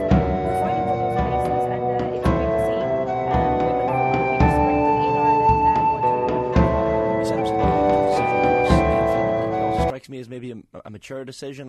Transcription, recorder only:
0, 0, Header, 1, 2, 480
1, 0, Start_track
1, 0, Tempo, 537634
1, 99, Time_signature, 4, 2, 24, 8
1, 8841, End_track
2, 0, Start_track
2, 0, Title_t, "Recorder"
2, 0, Program_c, 0, 74
2, 96, Note_on_c, 0, 78, 89
2, 1746, Note_off_c, 0, 78, 0
2, 2025, Note_on_c, 0, 76, 78
2, 2709, Note_off_c, 0, 76, 0
2, 2740, Note_on_c, 0, 78, 83
2, 3464, Note_on_c, 0, 81, 87
2, 3478, Note_off_c, 0, 78, 0
2, 3508, Note_on_c, 0, 79, 94
2, 3517, Note_off_c, 0, 81, 0
2, 3953, Note_on_c, 0, 81, 95
2, 3966, Note_off_c, 0, 79, 0
2, 5627, Note_off_c, 0, 81, 0
2, 5859, Note_on_c, 0, 76, 93
2, 6543, Note_off_c, 0, 76, 0
2, 6576, Note_on_c, 0, 79, 91
2, 6620, Note_on_c, 0, 78, 99
2, 6629, Note_off_c, 0, 79, 0
2, 7298, Note_on_c, 0, 79, 101
2, 7312, Note_off_c, 0, 78, 0
2, 7765, Note_off_c, 0, 79, 0
2, 7771, Note_on_c, 0, 76, 97
2, 8480, Note_off_c, 0, 76, 0
2, 8497, Note_on_c, 0, 78, 101
2, 8841, Note_off_c, 0, 78, 0
2, 8841, End_track
0, 0, End_of_file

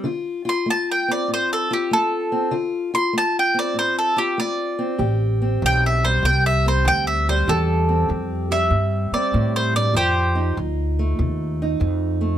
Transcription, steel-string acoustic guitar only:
0, 0, Header, 1, 2, 480
1, 0, Start_track
1, 0, Key_signature, 0, "minor"
1, 0, Tempo, 618557
1, 44, Time_signature, 4, 2, 24, 8
1, 9600, End_track
2, 0, Start_track
2, 0, Title_t, "Steel-string acoustic guitar"
2, 0, Program_c, 0, 25
2, 28, Note_on_c, 0, 50, 78
2, 37, Note_on_c, 0, 65, 68
2, 346, Note_off_c, 0, 65, 0
2, 349, Note_on_c, 0, 65, 65
2, 484, Note_off_c, 0, 50, 0
2, 512, Note_on_c, 0, 57, 65
2, 841, Note_on_c, 0, 60, 55
2, 965, Note_off_c, 0, 57, 0
2, 995, Note_on_c, 0, 45, 65
2, 1315, Note_off_c, 0, 65, 0
2, 1324, Note_on_c, 0, 65, 70
2, 1447, Note_off_c, 0, 45, 0
2, 1483, Note_on_c, 0, 57, 62
2, 1797, Note_off_c, 0, 60, 0
2, 1800, Note_on_c, 0, 60, 57
2, 1931, Note_off_c, 0, 57, 0
2, 1940, Note_off_c, 0, 65, 0
2, 1949, Note_on_c, 0, 50, 75
2, 1951, Note_on_c, 0, 65, 71
2, 1973, Note_off_c, 0, 60, 0
2, 2269, Note_off_c, 0, 65, 0
2, 2279, Note_on_c, 0, 65, 68
2, 2404, Note_off_c, 0, 50, 0
2, 2430, Note_on_c, 0, 57, 67
2, 2750, Note_on_c, 0, 60, 59
2, 2884, Note_off_c, 0, 57, 0
2, 2902, Note_on_c, 0, 45, 67
2, 3223, Note_off_c, 0, 65, 0
2, 3232, Note_on_c, 0, 65, 73
2, 3361, Note_off_c, 0, 45, 0
2, 3397, Note_on_c, 0, 57, 63
2, 3711, Note_off_c, 0, 60, 0
2, 3714, Note_on_c, 0, 60, 58
2, 3848, Note_off_c, 0, 57, 0
2, 3860, Note_off_c, 0, 65, 0
2, 3867, Note_on_c, 0, 45, 78
2, 3871, Note_on_c, 0, 67, 70
2, 4200, Note_off_c, 0, 60, 0
2, 4203, Note_on_c, 0, 60, 59
2, 4323, Note_off_c, 0, 45, 0
2, 4365, Note_on_c, 0, 52, 65
2, 4688, Note_on_c, 0, 55, 63
2, 4812, Note_off_c, 0, 52, 0
2, 4850, Note_on_c, 0, 40, 68
2, 5165, Note_off_c, 0, 60, 0
2, 5168, Note_on_c, 0, 60, 62
2, 5294, Note_off_c, 0, 40, 0
2, 5322, Note_on_c, 0, 52, 68
2, 5645, Note_off_c, 0, 55, 0
2, 5656, Note_on_c, 0, 55, 62
2, 5771, Note_off_c, 0, 52, 0
2, 5778, Note_off_c, 0, 67, 0
2, 5801, Note_on_c, 0, 45, 77
2, 5811, Note_on_c, 0, 67, 73
2, 6118, Note_off_c, 0, 60, 0
2, 6121, Note_on_c, 0, 60, 57
2, 6250, Note_off_c, 0, 45, 0
2, 6274, Note_on_c, 0, 52, 63
2, 6595, Note_off_c, 0, 55, 0
2, 6604, Note_on_c, 0, 55, 62
2, 6727, Note_off_c, 0, 52, 0
2, 6753, Note_on_c, 0, 40, 69
2, 7079, Note_off_c, 0, 60, 0
2, 7088, Note_on_c, 0, 60, 63
2, 7206, Note_off_c, 0, 40, 0
2, 7241, Note_on_c, 0, 45, 65
2, 7553, Note_on_c, 0, 43, 63
2, 7559, Note_off_c, 0, 45, 0
2, 7707, Note_off_c, 0, 43, 0
2, 7708, Note_off_c, 0, 60, 0
2, 7708, Note_off_c, 0, 67, 0
2, 7710, Note_on_c, 0, 41, 76
2, 7714, Note_on_c, 0, 65, 71
2, 7725, Note_off_c, 0, 55, 0
2, 8034, Note_on_c, 0, 63, 59
2, 8164, Note_off_c, 0, 41, 0
2, 8203, Note_on_c, 0, 53, 62
2, 8529, Note_on_c, 0, 57, 60
2, 8650, Note_off_c, 0, 53, 0
2, 8685, Note_on_c, 0, 48, 65
2, 8996, Note_off_c, 0, 63, 0
2, 9017, Note_on_c, 0, 63, 65
2, 9131, Note_off_c, 0, 48, 0
2, 9156, Note_on_c, 0, 53, 67
2, 9465, Note_off_c, 0, 57, 0
2, 9475, Note_on_c, 0, 57, 56
2, 9600, Note_off_c, 0, 53, 0
2, 9600, Note_off_c, 0, 57, 0
2, 9600, Note_off_c, 0, 63, 0
2, 9600, Note_off_c, 0, 65, 0
2, 9600, End_track
0, 0, End_of_file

